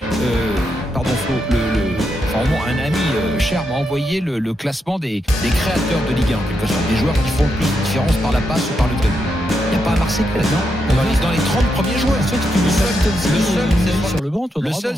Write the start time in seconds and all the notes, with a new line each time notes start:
0.09 D1 D2 A2, snare, open hi-hat
0.32 D1 D2 A2 D3, kick
0.56 F1 F2 C3 F3, kick, open hi-hat
0.80 F1 F2 C3
1.03 G1 G2 D3 G3 E5, snare, open hi-hat
1.27 E1 G2 D3 D5
1.51 D1 D2 A2 D3, kick, open hi-hat
1.74 D1 D2 A2, kick
1.98 D1 D2 A2 B4, snare, open hi-hat
2.22 D1 D2 A2 D3, kick
2.45 D2 A2 A4, kick, open hi-hat
2.59 snare
2.68 D1 D2 A2 A4
2.92 D1 D2 A2 D3 A4, snare, open hi-hat
3.16 D1 D2 A2 D5
3.39 kick, crash
5.28 D1 D2, kick, crash
5.52 F1 F2, kick
5.75 A1 A2, snare, crash
6.22 G#1 G#2, kick, crash
6.68 D1 D2, snare, crash
7.15 C2 C3, kick, crash
7.38 D1 D2, kick
7.61 G1 G2, snare, crash
8.08 A1 A2, kick, crash
8.31 D1 D2, kick
8.55 muted picked electric bass stroke, muted overdriven electric guitar stroke, snare, crash
8.78 C2 C3, kick
9.02 D1 D2, kick, crash
9.25 F1 F2
9.49 A1 A2, snare, crash
9.96 G#1 G#2, kick, crash
10.43 D1 D2, snare, crash
10.89 C2 C3, kick, crash
11.14 D1 D2, kick
11.37 G1 G2, snare, crash
11.60 C2 C3, kick
11.84 crash
12.07 G1 G2, kick
12.30 D1 D2, snare
12.44 snare
12.55 snare
12.67 snare
12.77 D1 D2, kick, crash
13.00 F1 F2, kick
13.23 A1 A2, snare, crash
13.70 G#1 G#2, kick, crash
14.17 D2